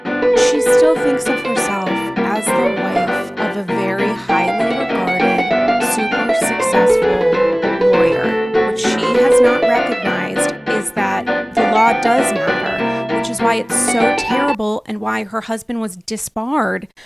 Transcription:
X:1
M:3/4
L:1/8
Q:"Swing" 1/4=198
K:Gmix
V:1 name="Steel-string acoustic guitar"
z B A B2 B | z2 d c d2 | d z2 e c d- | d f z4 |
z4 g f | (3e ^f e _e f g f | e f a g f e | d c B A ^G B |
c E G B c A- | A2 z3 c | B c d e f e | d z4 z |
z4 f ^f | g f e ^c d e- | e4 z2 | z ^f g a b a |]
V:2 name="Steel-string acoustic guitar"
[D,F,B,DG] z [D,F,B,DG] z [D,F,B,DG] z | [D,F,B,DG] z [D,F,B,DG] z [D,F,B,DG] z | [C,G,_B,EG] z [C,G,B,EG] z [C,G,B,EG] z | [D,F,B,DG] z [D,F,B,DG] z [D,F,B,DG] z |
[C,G,_B,EG] z [C,G,B,EG] z [C,G,B,EG] z | [^C,E,^A,^CG] z [C,E,A,CG] z [C,E,A,CG] z | [D,F,B,DG] z [D,F,B,DG] z [D,F,B,DG] z | [B,,^F,A,D^F] z [B,,F,A,DF] z [E,B,D^G] z |
[E,G,CEA] z [E,G,CEA] z [E,G,CEA] z | [D,A,C^FA] z [D,A,CFA] z [D,A,CFA] z | [D,F,B,DG] z [D,F,B,DG] z [D,F,B,DG] z | [D,F,B,DG] z [D,F,B,DG] z [D,F,B,DG] z |
[D,F,B,DG] z [D,F,B,DG] z [D,F,B,DG] z | [D,F,B,DG] z [D,F,B,DG] z [D,F,B,DG] z | [C,G,_B,EG] z [C,G,B,EG] z [C,G,B,EG] z | [D,F,B,DG] z [D,F,B,DG] z [D,F,B,DG] z |]
V:3 name="Upright bass" clef=bass
G,,,6 | D,,6 | C,,2 _B,,,2 A,,,2 | G,,,6 |
C,,6 | ^C,,6 | G,,,6 | B,,,4 E,,2 |
A,,,2 B,,,2 C,,2 | D,,2 B,,,2 A,,,2 | G,,,6 | D,,6 |
G,,,6 | D,,2 A,,,2 B,,,2 | C,,6 | G,,,2 A,,,2 B,,,2 |]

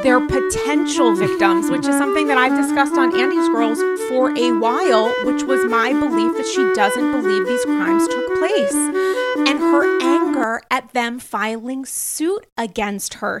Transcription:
X:1
M:4/4
L:1/16
Q:1/4=69
K:Dlyd
V:1 name="Recorder"
D F A D E F E D C =G A C D E F E | D F A D E A F B D F A D E A F B | [K:Bdor] D F B D E B F c D F B D E F E D |]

